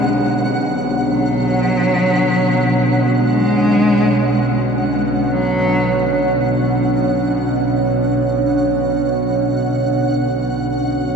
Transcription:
Already playing: B1 B2 G#3 B3 D4 C#5 F#5
1.04 F#3
3.16 G#3
5.30 F#3
7.44 F#5

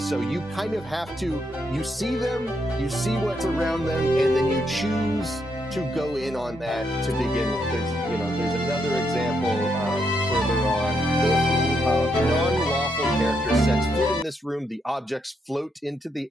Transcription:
Already playing: G1 G2 D4 B4 G5
1.07 C2 C3 E4 C5 E5 G5
1.31 G4 C5 G5
1.53 C2 C3 F4 C5 G5
1.77 G4 C5 G5
2.00 C2 C3 A4 C5 G5
2.24 C5 G5
2.46 B1 B2 G4 D5 E5 G5
2.70 D5 G5
2.92 B1 B2 F4 D5 G5
3.15 D5 G5
3.37 C2 C3 E4 C5 E5 G5
3.60 C5 G5
3.81 E1 E2 G4 C5 G5
4.26 F1 F2 C5 D5 A5
4.50 A4
4.73 G1 G2 D4 B4 F5
5.21 C2 C3 C4 C5 E5
5.69 G3
5.95 F3
6.18 G3
6.42 E3
6.67 C2 C3 E4 G4 E5
6.79 B4 G5
7.14 C4 C5 A5
7.25 D5 B5
7.61 E1 E2 C5 A5
7.71 B4 G5
8.06 F1 F2 D4 A4 F5
8.53 A3
8.75 A3
8.97 D4
9.20 C4
9.42 G1 G2 B3 B4 G5
9.53 C5 A5
9.87 B3 G4 D5 B5
9.99 E5 C6
10.32 C2 E4 D5 B5
10.44 C5 A5
10.77 E1 E2 C4 E4 C5 G5
11.00 D4
11.24 E4 G4
11.68 C4 G4
12.12 E1 E2 C#4 G4 A4 E5
12.25 B4 G5
12.57 D5 B5
12.68 E5 C#6
13.02 D2 D4 F4 D5 B5
13.14 C5 A5
13.48 D2 B3 F4 G4 D5
13.59 A4 F5
13.95 C5 A5
14.04 D5 B5

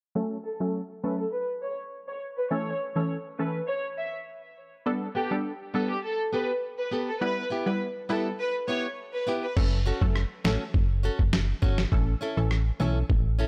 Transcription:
0.15 F#3 A3 C#4 A4
0.45 A4
0.60 F#3 A3 C#4 A4
1.03 F#3 A3 C#4 A4 B4
1.19 A4
1.33 B4
1.63 C#5
2.08 C#5
2.37 B4
2.51 E3 A3 C#4 A4 C#5
2.96 E3 A3 C#4 A4 C#5
3.39 E3 A3 C#4 A4 B4
3.68 C#5
3.98 E5
4.86 G3 B3 D4 A4
5.15 B3 G4 A4
5.31 G3 B3 D4 A4
5.74 G3 B3 D4 G4 A4
5.90 G4
6.04 A4
6.33 B3 G4 A4 B4
6.78 B4
6.91 B3 G4 A4
7.08 A4
7.21 G3 B3 E4 B4
7.50 B3 E4 G4
7.66 G3 B3 E4 B4
8.09 G3 B3 E4 G4 A4 B4
8.39 B4
8.68 B3 E4 G4 C#5
9.14 B4
9.27 B3 E4 G4
9.43 B4
9.56 F#1 F#3 A3 C#4 A4, kick, crash
9.86 C#4 F#4 A4
10.01 F#1 F#3 A3 C#4 A4, kick
10.16 cross-stick
10.44 A1 F#3 A3 C#4 F#4 A4, snare
10.74 F#1, kick
11.03 C#4 F#4 A4
11.19 F#1, kick
11.33 snare
11.62 G1 C#4 F#4 A4, kick
11.78 snare
11.92 A1 E3 A3 C#4 A4, kick
12.21 C#4 E4 A4
12.37 A1 E3 A3 C#4 A4
12.51 cross-stick
12.80 B1 E3 A3 C#4 E4 A4
13.10 A1, kick
13.39 C#4 E4 A4

